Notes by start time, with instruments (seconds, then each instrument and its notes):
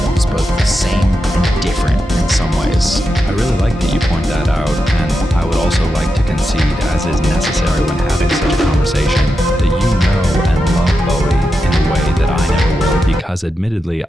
Already playing: string section C4 F4 F5 C6
0.06 analog synth bass F1, acid bass F4, closed hi-hat
0.17 acid bass F3, kick, closed hi-hat
0.27 analog synth bass F1, acid bass G#3, closed hi-hat
0.38 analog synth bass G1, acid bass F4, open hi-hat
0.49 analog synth bass F1, acid bass F3, closed hi-hat
0.60 kick, clap, closed hi-hat
0.70 analog synth bass F1, acid bass F4, closed hi-hat
0.81 analog synth bass F1, acid bass F3, open hi-hat
0.92 analog synth bass F1, acid bass G#3, closed hi-hat
1.02 acid bass F4, kick, closed hi-hat
1.13 analog synth bass F1, acid bass F3, closed hi-hat
1.24 analog synth bass F1, acid bass F3, open hi-hat, zap
1.35 analog synth bass F1, acid bass F3, closed hi-hat
1.45 acid bass G#3, kick, clap, closed hi-hat
1.56 analog synth bass F1, acid bass G4, closed hi-hat
1.67 analog synth bass F1, acid bass D#3, open hi-hat
1.77 analog synth bass F1, acid bass F4, closed hi-hat
1.88 acid bass G3, kick, closed hi-hat
1.99 analog synth bass F1, acid bass F4, closed hi-hat
2.10 analog synth bass G1, acid bass F3, open hi-hat
2.20 analog synth bass F1, acid bass G3, closed hi-hat
2.31 acid bass F4, kick, clap, closed hi-hat
2.42 analog synth bass F1, acid bass F3, closed hi-hat
2.52 analog synth bass F1, acid bass G3, open hi-hat
2.63 analog synth bass F1, acid bass F4, closed hi-hat
2.74 acid bass F3, string section D#6, kick, closed hi-hat
2.85 analog synth bass F1, acid bass G3, closed hi-hat
2.95 analog synth bass F1, acid bass F4, open hi-hat
3.06 analog synth bass F1, acid bass F3, closed hi-hat
3.17 acid bass G3, kick, clap, closed hi-hat
3.27 analog synth bass F1, acid bass F4, closed hi-hat
3.38 analog synth bass F1, acid bass F3, open hi-hat
3.49 analog synth bass F1, acid bass G3, closed hi-hat
3.60 acid bass F4, kick, closed hi-hat
3.70 analog synth bass F1, acid bass F3, closed hi-hat
3.81 analog synth bass G1, acid bass G3, open hi-hat
3.92 analog synth bass F1, acid bass F4, closed hi-hat
4.02 acid bass F3, kick, clap, closed hi-hat
4.13 analog synth bass F1, acid bass G3, closed hi-hat
4.24 analog synth bass F1, acid bass F4, open hi-hat
4.35 analog synth bass F1, acid bass F3, closed hi-hat
4.45 acid bass G3, kick, closed hi-hat
4.56 analog synth bass F1, acid bass F4, closed hi-hat
4.67 analog synth bass F1, acid bass F3, open hi-hat
4.77 analog synth bass F1, acid bass G3, closed hi-hat
4.88 acid bass F4, kick, clap, closed hi-hat
4.99 analog synth bass F1, acid bass F3, closed hi-hat
5.09 analog synth bass F1, acid bass G3, open hi-hat
5.20 analog synth bass F1, acid bass F4, closed hi-hat
5.31 acid bass F3, kick, closed hi-hat
5.42 analog synth bass F1, acid bass G3, closed hi-hat
5.52 analog synth bass G1, acid bass F4, open hi-hat
5.63 analog synth bass F1, acid bass F3, closed hi-hat
5.74 acid bass G3, kick, clap, closed hi-hat
5.85 analog synth bass F1, acid bass F4, closed hi-hat
5.95 analog synth bass F1, acid bass F3, open hi-hat
6.06 analog synth bass F1, acid bass G3, closed hi-hat
6.17 acid bass F4, kick, closed hi-hat
6.27 analog synth bass F1, acid bass F3, closed hi-hat
6.38 analog synth bass F1, acid bass G3, open hi-hat
6.49 analog synth bass F1, acid bass F4, closed hi-hat
6.59 acid bass F3, kick, clap, closed hi-hat
6.70 analog synth bass F1, acid bass G3, closed hi-hat
6.81 analog synth bass F1, acid bass F4, open hi-hat
6.92 analog synth bass F1, acid bass F3, closed hi-hat
7.02 acid bass G3, closed hi-hat
7.13 analog synth bass F1, acid bass F4, closed hi-hat
7.24 analog synth bass G1, acid bass F3, open hi-hat
7.35 analog synth bass F1, acid bass G3, closed hi-hat
7.45 acid bass F4, clap, closed hi-hat
7.56 analog synth bass F1, acid bass F3, closed hi-hat
7.67 analog synth bass F1, acid bass G3, open hi-hat
7.77 analog synth bass F1, acid bass F4, closed hi-hat
7.88 acid bass F3, closed hi-hat, swell
7.99 analog synth bass F1, acid bass G3, closed hi-hat
8.10 analog synth bass F1, acid bass G4, open hi-hat
8.20 analog synth bass G1, acid bass F4, closed hi-hat
8.31 acid bass D#3, snare, clap, closed hi-hat
8.42 analog synth bass F1, acid bass D#3, snare, closed hi-hat
8.52 analog synth bass F1, acid bass F4, open hi-hat
8.60 analog synth bass F1, acid bass G3, snare, closed hi-hat
8.74 synth texture F3, acid bass F3, digital synth lead A#4, kick, closed hi-hat
8.85 analog synth bass F1, acid bass G3, closed hi-hat
8.95 analog synth bass G1, acid bass G3, open hi-hat
9.06 analog synth bass F1, acid bass F3, digital synth lead C5, closed hi-hat
9.17 acid bass G3, kick, clap, closed hi-hat
9.27 analog synth bass F1, acid bass G3, closed hi-hat
9.38 analog synth bass F1, acid bass F3, digital synth lead C5, open hi-hat
9.49 analog synth bass F1, acid bass G3, closed hi-hat
9.60 acid bass G3, string section C6, kick, closed hi-hat
9.70 analog synth bass F1, acid bass F3, digital synth lead C5, closed hi-hat
9.81 analog synth bass F1, acid bass G3, open hi-hat
9.92 analog synth bass F1, acid bass G3, closed hi-hat
10.02 acid bass F3, digital synth lead A#4, kick, clap, closed hi-hat
10.13 analog synth bass F1, acid bass G3, closed hi-hat
10.24 analog synth bass F1, acid bass G3, open hi-hat
10.34 analog synth bass F1, acid bass F3, digital synth lead G4, closed hi-hat
10.45 acid bass G3, kick, closed hi-hat
10.56 analog synth bass F1, acid bass G3, digital synth lead A#4, closed hi-hat
10.67 analog synth bass G1, acid bass F3, open hi-hat
10.77 analog synth bass F1, acid bass G3, closed hi-hat
10.88 acid bass G3, digital synth lead G#4, kick, clap, closed hi-hat
10.99 analog synth bass F1, acid bass F3, closed hi-hat
11.10 analog synth bass F1, acid bass G3, string section G5, open hi-hat
11.20 analog synth bass F1, acid bass G3, closed hi-hat
11.31 acid bass F3, digital synth lead G#4, kick, closed hi-hat
11.42 analog synth bass F1, acid bass G3, closed hi-hat
11.52 analog synth bass F1, acid bass G3, open hi-hat
11.63 analog synth bass F1, acid bass F3, closed hi-hat
11.74 acid bass G3, digital synth lead G4, kick, clap, closed hi-hat
11.85 analog synth bass F1, acid bass G3, closed hi-hat
11.93 analog synth bass F1, acid bass F3, string section A#5, open hi-hat
12.06 analog synth bass F1, acid bass G3, closed hi-hat
12.17 acid bass G3, digital synth lead G#4, kick, closed hi-hat
12.27 analog synth bass F1, acid bass F3, closed hi-hat
12.38 analog synth bass G1, acid bass G3, open hi-hat
12.49 analog synth bass F1, acid bass G3, digital synth lead A#4, closed hi-hat
12.60 acid bass F3, kick, clap, closed hi-hat
12.70 analog synth bass F1, acid bass G3, closed hi-hat
12.81 analog synth bass F1, acid bass G3, digital synth lead A#4, open hi-hat
12.92 analog synth bass F1, acid bass F3, closed hi-hat
13.02 acid bass G3, kick, closed hi-hat
13.13 analog synth bass F1, acid bass G3, digital synth lead C5, closed hi-hat